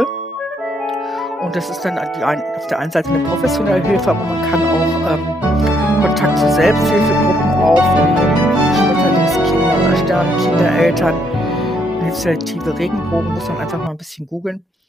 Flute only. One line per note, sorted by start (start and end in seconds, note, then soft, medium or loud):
0.00 0.38 C#6 medium
0.38 0.48 C#5 medium
0.50 0.54 D5 medium
0.59 0.78 E5 medium
0.79 0.99 G#5 medium
0.97 1.19 A5 medium
1.18 1.28 B5 medium
1.30 1.34 A5 medium
1.38 1.45 G#5 medium
1.70 1.74 F#5 medium
1.80 2.23 F#5 medium
2.21 2.84 E5 medium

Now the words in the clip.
Äh, und das ist dann ein, auf der einen Seite eine professionelle Hilfe, aber man kann auch ähm, Kontakt zu Selbsthilfegruppen aufnehmen, wie Schmetterlingskinder oder Sternenkindereltern. Initiative Regenbogen muss man einfach mal ein bisschen googeln